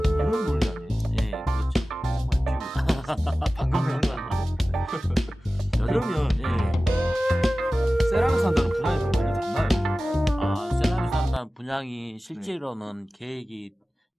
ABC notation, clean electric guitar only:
X:1
M:4/4
L:1/16
Q:1/4=106
K:Fmix
V:1 name="Clean electric guitar"
z [CFAd] [CFAd] z6 [CFAd] [CFAd]2 z [CFAd] [CFAd] z | z [CEAd] [CEAe] z6 z [CEAd] [CEAe] z [CEAd] [EGAd]2 | z [EGAd] [EGAd] z6 [CFAd] [CFAd]2 z [CFAd] [CFAd] z | [B,EFc]2 z [B,EFc] z [B,EFc] [B,EFd] z2 [B,EFc] [B,EFc] z3 [F,B,DA] [F,B,DA] |
[F,B,DA]2 z [F,B,DA] z [F,B,DA] [F,B,DB] z2 [F,B,DA]2 z2 [F,B,DA] [B,EGB]2 |]